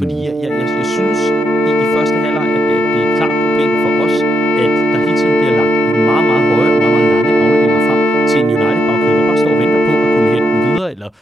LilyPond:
<<
  \new Staff \with { instrumentName = "Oboe" } { \time 4/4 \key d \minor \tempo 4 = 67 r8 a'4 a'4 a'4 a'8~ | a'8 a'4 a'4 a'4 a'8 | a'8 a'4 a'4 a'4 a'8 | }
  \new Staff \with { instrumentName = "Clarinet" } { \time 4/4 \key d \minor r8 f'4 f'4 f'4 f'8~ | f'8 f'4 f'4 f'4 f'8 | f'8 f'4 f'4 f'4 f'8 | }
  \new Staff \with { instrumentName = "French horn" } { \time 4/4 \key d \minor r8 a4 a4 a4 a8~ | a8 a4 a4 a4 a8 | a8 a4 a4 a4 a8 | }
  \new Staff \with { instrumentName = "Bassoon" } { \clef bass \time 4/4 \key d \minor d4 d4 d4 d4 | d4 d4 d4 d4 | d4 d4 d4 d4 | }
>>